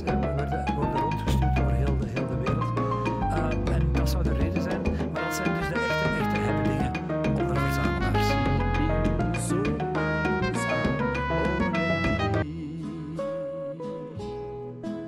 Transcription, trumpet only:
5.18 5.59 F4 medium
5.61 5.68 G4 medium
5.75 6.22 A#4 loud
6.21 6.81 G#4 medium
7.57 7.98 F4 loud
8.01 8.07 F#4 medium
8.14 8.56 G#4 loud
8.59 9.15 G#4 medium
9.97 10.38 A#4 loud
10.42 10.48 C5 loud
10.57 11.02 C#5 loud
11.01 11.17 A#4 medium
11.15 11.59 B4 loud
11.60 11.67 C#5 medium
11.74 12.16 E5 loud
12.19 12.26 D#5 medium
12.35 12.42 G4 loud

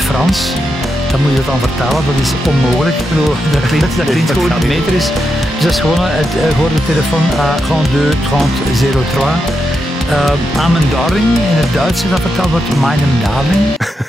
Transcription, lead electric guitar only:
0.29 0.56 C5 loud
0.55 0.82 F5 loud
0.83 1.11 D5 loud
1.10 1.60 C5 medium
2.47 2.74 A#4 loud
2.72 3.00 D5 loud
3.00 3.27 C5 loud
3.28 3.64 A#4 medium
3.64 3.77 A4 medium
4.61 4.86 A4 loud
4.88 5.44 D5 medium
5.44 5.71 C5 medium
5.69 6.22 D5 loud
6.23 6.61 F5 loud
6.76 7.05 C5 loud
7.02 7.29 E5 loud
7.30 7.58 D5 loud
7.57 8.08 C5 medium
8.93 9.21 C5 loud
9.19 9.44 F5 loud
9.44 9.73 D5 loud
9.70 10.22 C5 medium
11.09 11.36 A#4 loud
11.36 11.64 D5 loud
11.64 11.88 C5 loud
11.92 12.41 A#4 medium
13.26 13.52 C5 loud
13.52 13.76 D5 loud

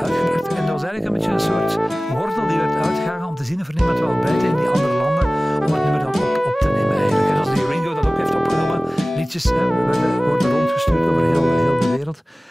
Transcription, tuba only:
0.00 0.48 E1 medium
0.97 1.88 A1 medium
2.37 2.99 D2 medium
3.79 4.72 B1 medium
5.22 6.13 D2 medium
6.62 7.54 G1 loud
8.03 8.96 E1 medium
9.45 10.38 B1 medium
10.87 11.79 E2 loud

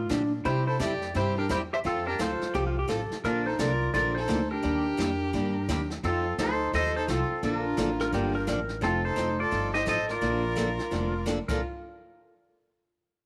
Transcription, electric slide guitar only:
0.45 0.66 E4 medium
0.45 0.66 C5 medium
0.67 0.79 E4 medium
0.67 0.81 C5 medium
0.80 1.12 G4 medium
0.80 1.13 D5 medium
1.16 1.36 E4 medium
1.16 1.38 C5 medium
1.38 1.50 D4 medium
1.38 1.51 A#4 medium
1.51 1.57 E4 medium
1.51 1.57 C5 medium
1.73 1.78 G4 medium
1.73 1.79 E5 medium
1.86 2.06 C4 medium
1.86 2.06 A4 medium
2.07 2.19 D4 medium
2.07 2.19 A#4 medium
2.21 2.53 F4 medium
2.21 2.53 C5 medium
3.25 3.45 D4 medium
3.25 3.46 A#4 medium
3.46 3.59 D#4 medium
3.46 3.58 C5 medium
3.59 3.92 F4 medium
3.59 3.93 D5 medium
3.94 4.14 F4 medium
3.94 4.16 D5 medium
4.15 4.48 D#4 medium
4.15 4.48 C5 medium
4.51 5.87 D4 medium
4.51 5.86 A#4 medium
6.05 6.37 C4 medium
6.05 6.37 A4 medium
6.39 6.71 D#4 medium
6.39 6.71 C5 medium
6.75 6.94 A4 medium
6.75 6.94 D#5 loud
6.96 7.08 D#4 medium
6.96 7.08 C5 medium
7.10 7.41 C4 medium
7.10 7.42 A4 medium
7.45 8.45 D4 medium
7.45 8.45 A#4 medium
8.84 9.03 C4 medium
8.84 9.05 A4 medium
9.05 9.37 D#4 medium
9.05 9.40 C5 medium
9.39 9.72 F4 medium
9.39 9.72 D5 loud
9.74 9.86 G4 medium
9.74 9.86 D#5 medium
9.88 10.08 A4 medium
9.88 10.08 D#5 medium
10.11 11.24 F4 medium
10.11 11.28 D5 medium
11.48 11.61 A#4 medium

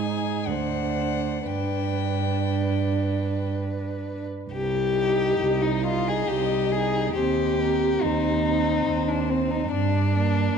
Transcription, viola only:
0.00 0.49 D#4 soft
0.47 1.46 D4 soft
1.46 4.25 D4 medium
4.96 5.83 D#4 soft
5.85 6.72 D#4 soft
6.73 7.16 D#4 soft
7.19 7.61 C4 soft
7.61 8.45 C4 soft
8.46 9.28 C4 soft
9.31 9.71 C4 soft
10.14 10.58 A#3 medium

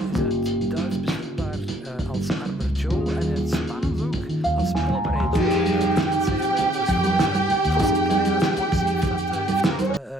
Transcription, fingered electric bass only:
0.16 1.11 G1 medium
1.38 1.52 G1 medium
1.53 1.67 G2 medium
1.99 2.26 G1 medium
2.60 2.87 C#2 medium
2.91 3.63 D#2 medium
3.83 3.96 D#2 medium
3.98 4.12 D#3 medium
4.28 4.42 D#3 medium
4.44 4.58 D#2 medium
4.59 4.73 F2 medium
4.74 4.88 D#2 medium
5.05 5.20 C#2 medium
5.20 5.34 D#2 medium
5.36 6.39 F2 loud
6.89 7.16 F2 medium
7.19 7.47 G2 medium
7.65 7.80 D#2 medium
7.80 8.34 F2 loud
8.56 muted fingered electric bass stroke soft
8.72 9.33 F2 medium
9.33 9.64 G2 loud
9.64 9.91 F2 medium

